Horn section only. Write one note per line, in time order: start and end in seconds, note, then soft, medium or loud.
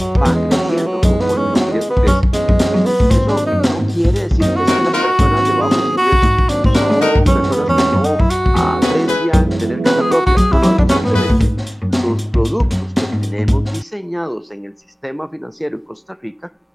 4.67 4.77 D#4 medium
4.67 4.77 F#4 medium
4.67 4.77 A#4 medium
4.93 5.10 D#4 medium
4.93 5.10 F#4 medium
4.93 5.10 A#4 loud
6.74 6.84 D#4 medium
6.74 6.84 F#4 medium
6.74 6.84 A#4 medium
7.01 7.17 D#4 loud
7.01 7.17 F#4 loud
7.01 7.17 A#4 loud
8.82 8.92 E4 medium
8.82 8.92 G#4 medium
8.82 8.92 B4 medium
9.08 9.24 E4 medium
9.08 9.24 G#4 medium
9.08 9.24 B4 loud
10.89 10.99 E4 medium
10.89 10.99 G#4 medium
10.89 10.99 B4 medium
11.14 11.31 E4 loud
11.14 11.31 G#4 medium
11.14 11.31 B4 loud